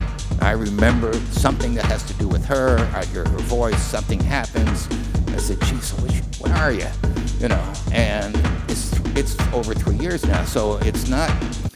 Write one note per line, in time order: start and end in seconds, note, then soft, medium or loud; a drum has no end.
0.08 closed hi-hat soft
0.08 shaker soft
0.18 0.35 G1 medium
0.18 open hi-hat loud
0.18 shaker medium
0.31 kick medium
0.31 closed hi-hat medium
0.31 shaker soft
0.42 0.51 G1 loud
0.42 kick loud
0.42 closed hi-hat medium
0.42 shaker soft
0.55 closed hi-hat soft
0.55 shaker soft
0.66 open hi-hat loud
0.66 shaker medium
0.78 0.86 D2 medium
0.78 cross-stick medium
0.78 snare medium
0.78 closed hi-hat medium
0.78 shaker soft
0.89 kick loud
0.89 clap loud
0.89 closed hi-hat medium
0.89 shaker soft
1.02 closed hi-hat soft
1.02 shaker soft
1.13 1.42 G1 medium
1.13 snare medium
1.13 open hi-hat loud
1.13 shaker medium
1.26 closed hi-hat medium
1.26 shaker soft
1.37 kick loud
1.37 closed hi-hat medium
1.37 shaker soft
1.49 1.78 G1 loud
1.49 snare medium
1.49 closed hi-hat soft
1.49 shaker soft
1.60 cross-stick medium
1.60 open hi-hat loud
1.60 shaker medium
1.73 closed hi-hat medium
1.73 shaker soft
1.84 1.92 G1 loud
1.84 kick loud
1.84 clap loud
1.84 closed hi-hat medium
1.84 shaker soft
1.97 closed hi-hat soft
1.97 shaker soft
2.07 2.24 G1 medium
2.07 open hi-hat loud
2.07 shaker medium
2.20 kick medium
2.20 closed hi-hat soft
2.20 shaker soft
2.31 2.40 G1 loud
2.31 kick loud
2.31 closed hi-hat soft
2.31 shaker soft
2.44 closed hi-hat soft
2.44 shaker soft
2.55 open hi-hat loud
2.55 shaker medium
2.67 2.75 D2 medium
2.67 cross-stick medium
2.67 snare medium
2.67 closed hi-hat soft
2.67 shaker soft
2.78 kick loud
2.78 clap loud
2.78 closed hi-hat medium
2.78 shaker soft
2.91 closed hi-hat soft
2.91 shaker soft
3.02 3.31 G1 medium
3.02 open hi-hat loud
3.02 shaker medium
3.15 closed hi-hat soft
3.15 shaker soft
3.26 kick loud
3.26 cross-stick medium
3.26 closed hi-hat medium
3.26 shaker soft
3.38 3.67 G1 loud
3.38 snare medium
3.38 closed hi-hat soft
3.38 shaker soft
3.49 open hi-hat loud
3.49 shaker medium
3.62 closed hi-hat soft
3.62 shaker soft
3.73 3.81 G1 medium
3.73 kick loud
3.73 clap loud
3.73 closed hi-hat soft
3.73 shaker soft
3.86 closed hi-hat soft
3.86 shaker soft
3.96 4.13 G1 medium
3.96 open hi-hat loud
3.96 shaker medium
4.09 kick medium
4.09 closed hi-hat soft
4.09 shaker soft
4.20 4.29 G1 loud
4.20 kick loud
4.20 closed hi-hat medium
4.20 shaker soft
4.33 closed hi-hat soft
4.33 shaker soft
4.44 open hi-hat loud
4.44 shaker medium
4.57 4.64 D2 medium
4.57 cross-stick medium
4.57 snare medium
4.57 closed hi-hat medium
4.57 shaker soft
4.67 kick loud
4.67 clap loud
4.67 closed hi-hat medium
4.67 shaker soft
4.80 closed hi-hat soft
4.80 shaker soft
4.91 5.20 G1 medium
4.91 snare medium
4.91 open hi-hat loud
4.91 shaker medium
5.04 closed hi-hat soft
5.04 shaker soft
5.15 kick loud
5.15 closed hi-hat medium
5.15 shaker soft
5.27 5.56 G1 loud
5.27 snare medium
5.27 closed hi-hat soft
5.27 shaker soft
5.38 cross-stick medium
5.38 open hi-hat loud
5.38 shaker medium
5.51 closed hi-hat medium
5.51 shaker soft
5.62 5.70 G1 loud
5.62 kick loud
5.62 clap loud
5.62 closed hi-hat soft
5.62 shaker soft
5.75 closed hi-hat soft
5.75 shaker soft
5.85 6.02 G1 medium
5.85 open hi-hat loud
5.85 shaker medium
5.98 kick medium
5.98 closed hi-hat soft
5.98 shaker soft
6.09 6.18 G1 loud
6.09 kick loud
6.09 closed hi-hat medium
6.09 shaker soft
6.22 closed hi-hat soft
6.22 shaker soft
6.33 open hi-hat loud
6.33 shaker medium
6.45 6.53 D2 medium
6.45 cross-stick medium
6.45 snare medium
6.45 closed hi-hat medium
6.45 shaker soft
6.56 kick loud
6.56 clap loud
6.56 closed hi-hat medium
6.56 shaker soft
6.69 closed hi-hat soft
6.69 shaker soft
6.80 7.09 G1 medium
6.80 open hi-hat loud
6.80 shaker medium
6.93 closed hi-hat medium
6.93 shaker soft
7.04 kick loud
7.04 cross-stick medium
7.04 closed hi-hat medium
7.04 shaker soft
7.16 7.45 G1 loud
7.16 snare medium
7.16 closed hi-hat soft
7.16 shaker soft
7.27 open hi-hat loud
7.27 shaker medium
7.40 closed hi-hat medium
7.40 shaker soft
7.51 7.59 G1 loud
7.51 kick loud
7.51 clap loud
7.51 closed hi-hat medium
7.51 shaker soft
7.64 closed hi-hat soft
7.64 shaker soft
7.74 7.91 G1 medium
7.74 open hi-hat loud
7.74 shaker medium
7.87 kick medium
7.87 closed hi-hat medium
7.87 shaker soft
7.98 8.06 G1 loud
7.98 kick loud
7.98 closed hi-hat medium
7.98 shaker soft
8.11 closed hi-hat soft
8.11 shaker soft
8.22 open hi-hat loud
8.22 shaker medium
8.34 8.42 D2 medium
8.34 cross-stick medium
8.34 snare medium
8.34 closed hi-hat medium
8.34 shaker soft
8.45 kick loud
8.45 clap loud
8.45 closed hi-hat medium
8.45 shaker soft
8.58 closed hi-hat soft
8.58 shaker soft
8.69 8.98 G1 medium
8.69 snare medium
8.69 open hi-hat loud
8.69 shaker medium
8.82 closed hi-hat medium
8.82 shaker soft
8.92 kick loud
8.92 closed hi-hat medium
8.92 shaker soft
9.05 9.34 G1 loud
9.05 snare medium
9.05 closed hi-hat soft
9.05 shaker soft
9.16 cross-stick medium
9.16 open hi-hat loud
9.16 shaker medium
9.29 closed hi-hat medium
9.29 shaker soft
9.40 9.48 G1 medium
9.40 kick loud
9.40 clap loud
9.40 closed hi-hat medium
9.40 shaker soft
9.52 closed hi-hat soft
9.52 shaker soft
9.63 9.80 G1 medium
9.63 open hi-hat loud
9.63 shaker medium
9.76 kick medium
9.76 closed hi-hat medium
9.76 shaker soft
9.87 9.95 G1 loud
9.87 kick loud
9.87 closed hi-hat medium
9.87 shaker soft
10.00 cross-stick medium
10.00 closed hi-hat soft
10.00 shaker soft
10.10 open hi-hat loud
10.10 shaker medium
10.23 10.31 D2 medium
10.23 cross-stick medium
10.23 snare medium
10.23 closed hi-hat medium
10.23 shaker soft
10.34 kick loud
10.34 clap loud
10.34 closed hi-hat medium
10.34 shaker soft
10.47 closed hi-hat soft
10.47 shaker soft
10.58 10.87 G1 medium
10.58 open hi-hat loud
10.58 shaker medium
10.71 closed hi-hat medium
10.71 shaker soft
10.81 kick loud
10.81 cross-stick medium
10.81 closed hi-hat medium
10.81 shaker soft
10.94 11.23 G1 loud
10.94 snare medium
10.94 closed hi-hat soft
10.94 shaker soft
11.05 open hi-hat loud
11.05 shaker medium
11.18 closed hi-hat medium
11.18 shaker soft
11.29 11.45 D1 loud
11.29 kick loud
11.29 clap loud
11.29 closed hi-hat medium
11.29 shaker soft
11.42 snare medium
11.42 closed hi-hat soft
11.42 shaker soft
11.52 11.69 G1 medium
11.52 open hi-hat loud
11.52 shaker medium
11.65 kick medium
11.65 closed hi-hat medium
11.65 shaker soft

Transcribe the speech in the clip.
I remember something that has to do with her. I hear her voice, something happens, and I say, geez, I wish, where are you? You know, and it's, it's over three years now, so it's not,